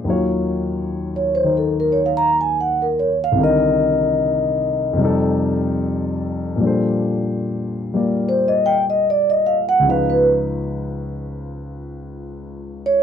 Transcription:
0.04 3.35 D#2 soft
0.04 1.43 D#3 soft
0.04 3.36 F#3 soft
0.09 3.37 F4 soft
0.09 3.37 C#5 medium
1.16 1.43 C#5 medium
1.35 1.53 C5 medium
1.44 3.35 D#3 soft
1.44 3.36 D#4 soft
1.44 3.37 C5 soft
1.57 1.71 A4 medium
1.80 1.93 A#4 medium
1.92 2.00 C#5 medium
2.06 2.29 F5 medium
2.17 2.35 A#5 medium
2.41 2.54 G#5 medium
2.61 2.83 F#5 medium
2.82 3.08 A#4 medium
2.99 3.17 C#5 medium
3.24 3.36 F5 medium
3.32 4.96 C2 medium
3.32 4.95 C3 medium
3.38 5.01 D3 soft
3.38 4.99 D#3 medium
3.43 5.02 A#4 medium
3.43 4.98 D#5 medium
4.93 6.57 F2 medium
4.93 6.59 C3 medium
5.00 6.59 G3 medium
5.00 6.61 D#4 medium
5.05 6.63 A4 medium
6.56 9.81 A#2 medium
6.56 9.82 F3 soft
6.60 7.92 G3 soft
6.60 9.84 D4 soft
6.65 9.85 A4 soft
6.65 9.86 C5 medium
7.94 9.83 G3 soft
7.94 9.83 A#3 soft
7.94 9.84 F4 soft
7.94 9.84 A#4 soft
7.94 9.84 D5 soft
8.29 8.50 C5 medium
8.48 8.74 D#5 medium
8.66 8.83 G5 loud
8.90 9.02 D#5 medium
9.10 9.32 D5 medium
9.30 9.55 D#5 medium
9.46 9.64 F5 medium
9.69 9.82 F#5 loud
9.79 13.03 C#2 medium
9.79 13.03 C#3 medium
9.85 13.03 F3 soft
9.85 13.03 D#4 soft
9.90 13.03 B4 medium
9.90 10.12 F5 medium
10.10 10.26 B4 medium
12.86 13.03 C#5 loud

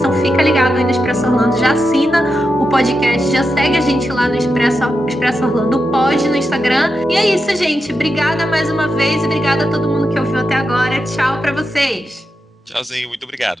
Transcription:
0.00 1.04 B4 medium
0.05 1.08 F#2 medium
0.05 1.09 F#3 medium
0.05 0.56 C#4 medium
0.05 2.06 A4 medium
0.56 1.06 B3 medium
1.06 1.80 B1 medium
1.06 1.80 G#3 soft
1.06 1.57 B3 medium
1.06 2.79 D5 soft
1.59 2.08 E4 medium
2.09 3.14 C#2 soft
2.09 3.08 F#3 medium
2.09 3.12 D4 medium
2.09 2.60 G#4 medium
2.60 3.12 F#4 soft
3.12 4.19 D2 medium
3.12 4.20 F#3 soft
3.12 3.64 C#4 medium
3.12 4.17 F#4 soft
3.12 4.14 B4 soft
3.65 4.03 B3 medium
4.16 6.48 E2 soft
4.16 5.33 D3 soft
4.16 4.73 B3 medium
4.16 5.31 G#4 soft
4.16 5.27 B4 soft
4.75 5.03 A3 medium
5.02 5.31 F#3 medium
5.30 6.53 E3 soft
5.30 5.60 G#3 medium
5.30 6.51 A4 soft
5.30 6.52 C#5 soft
5.59 5.90 E3 medium
5.89 6.52 F#3 medium
6.51 7.41 E2 soft
6.51 7.42 E3 soft
6.51 7.86 G#3 soft
6.51 7.43 B4 soft
7.85 11.63 A1 soft
7.85 11.62 E3 soft
7.85 11.64 A3 medium
7.85 11.61 A4 soft
7.85 11.62 C#5 soft

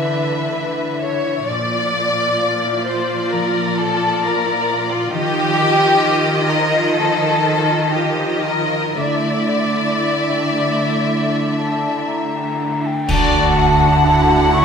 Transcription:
0.00 1.44 D3 soft
0.00 1.52 D3 soft
0.00 1.44 E3 soft
0.00 1.51 A3 soft
0.00 1.44 D4 soft
0.00 0.54 E4 soft
0.00 0.31 A4 soft
0.00 1.02 B4 soft
0.00 1.44 E5 soft
0.07 0.48 B4 soft
0.32 1.01 A4 soft
0.55 1.25 E4 soft
0.78 1.18 D4 soft
1.02 1.52 A4 soft
1.02 1.47 C#5 medium
1.26 1.52 E4 soft
1.47 5.10 A#2 soft
1.47 5.19 A#2 soft
1.47 5.10 F3 soft
1.47 5.12 F4 soft
1.47 5.10 D5 soft
1.47 2.88 D5 medium
1.95 2.35 C5 soft
2.42 3.09 F4 soft
2.64 3.03 E4 soft
2.87 3.32 C5 medium
3.10 4.22 F4 soft
3.32 7.22 F3 soft
3.32 3.79 A#4 medium
3.77 4.24 A4 medium
3.77 4.17 C5 soft
4.23 4.89 F4 soft
4.23 4.91 A#4 medium
4.46 4.85 E4 soft
4.90 5.14 F4 medium
4.90 6.03 F4 soft
5.12 9.00 D#3 medium
5.12 8.92 D#3 medium
5.12 7.89 F3 medium
5.12 7.89 F4 soft
5.12 6.49 G4 medium
5.12 7.89 D#5 medium
5.37 9.00 G4 soft
5.59 5.97 C5 soft
6.04 6.71 F4 soft
6.26 6.66 D#4 soft
6.49 6.96 A#4 medium
6.72 7.92 F4 soft
6.95 9.00 A#3 soft
6.95 7.91 A4 medium
7.44 7.86 C5 soft
7.68 8.43 A#4 soft
7.92 8.93 F3 soft
7.92 8.93 F4 soft
7.92 8.68 F4 soft
7.92 8.44 G4 medium
7.92 8.93 D#5 soft
8.19 8.62 D#4 soft
8.44 9.00 A#4 soft
8.44 8.96 A#4 medium
8.70 9.00 F4 soft
8.95 12.86 D3 soft
8.95 12.84 D3 soft
8.95 12.87 A3 soft
8.95 12.83 E4 soft
8.95 12.08 D5 medium
8.95 12.88 E5 soft
9.22 9.74 D5 soft
9.48 9.93 E5 soft
9.76 10.53 D5 soft
10.00 13.90 E4 soft
10.28 10.72 G4 soft
10.54 11.30 D5 soft
11.07 14.65 A3 soft
11.32 11.81 D5 soft
11.56 12.00 E5 soft
11.56 12.10 A5 medium
11.82 12.58 D5 soft
12.08 12.88 A#5 soft
12.33 12.77 G4 soft
12.59 13.30 D5 soft
12.84 14.03 A4 soft
12.84 13.12 G5 medium
13.08 14.65 D2 medium
13.08 14.65 D3 medium
13.08 14.00 D4 medium
13.08 14.00 F#4 medium
13.08 13.54 D5 medium
13.08 14.55 A5 medium
13.08 concert bass drum medium
13.08 crash medium
13.31 13.79 D5 soft
13.56 13.97 E5 soft
13.56 14.65 F#5 medium
13.80 14.50 D5 soft
14.03 14.65 E4 medium
14.03 14.51 F#4 medium
14.03 14.65 A4 soft
14.27 14.65 G4 soft
14.52 14.65 E4 medium
14.52 14.65 D5 soft
14.52 14.65 C#6 medium

